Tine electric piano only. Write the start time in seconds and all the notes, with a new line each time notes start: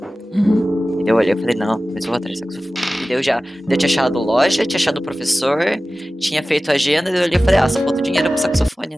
Already playing: G#3 D#4 F#4 A#4 B4
0.43 F#3 C#4 E4
0.49 G#4 A4
3.67 F#3 C#4 E4
3.73 G#4 B4
7.35 A#3 B3 F#4 A#4
7.76 C#4 C#5
8.16 D#4 D#5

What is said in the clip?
Uhum. E daí eu olhei e falei, não, mas eu vou atrás de saxofone. E daí eu já daí eu tinha achado loja, tinha achado professor, tinha feito agenda, e daí eu olhei e falei, ah, só falta dinheiro pro saxofone,